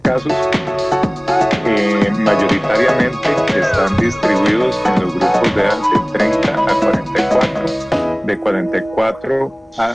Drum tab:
HH |xxo-xxo-xxo-xxo-|xxoxxxo-xxo-xxo-|xxo-xxo-xxo-xxo-|xxo-xxo-xxo-xxo-|
SH |xx-xxx-xxx-xxx-x|xx-xxx-xxx-xxx-x|xx-xxx-xxx-xxx-x|xx-xxx-xxx-xxx-x|
CP |----x-------x---|----x-----x-x---|----x-------x---|----x-----x-x---|
SD |----------------|----------------|----------------|----------------|
FT |----------------|----------------|----------------|----------------|
BD |o---o---o---o---|o---o---o---o---|o---o---o---o---|o---o---o---o---|

HH |o---------------|
SH |----------------|
CP |----------------|
SD |o---------------|
FT |o---------------|
BD |----------------|